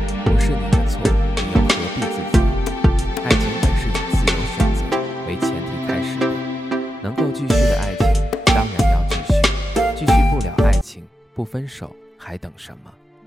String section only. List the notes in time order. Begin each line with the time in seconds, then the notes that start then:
Already playing: G3 A#3 D4 G4
2.34 F3 C4 A4
4.92 C3 C4 E4